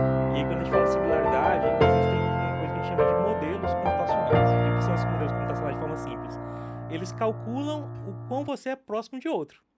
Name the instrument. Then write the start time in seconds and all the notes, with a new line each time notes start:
upright piano
Already playing: C2 C3 G4 C5 E5
0.72 G4 C5 D5
1.08 A#4 E5
1.26 E5 A5
1.44 D5 G5
1.62 A#4 E5
1.81 F1 F2 A4 C5 F5
2.98 A4 C5 D5
3.63 C5 F5
3.86 D5 G5
4.09 D#5 A5
4.30 A#1 A#4 D5
4.35 F5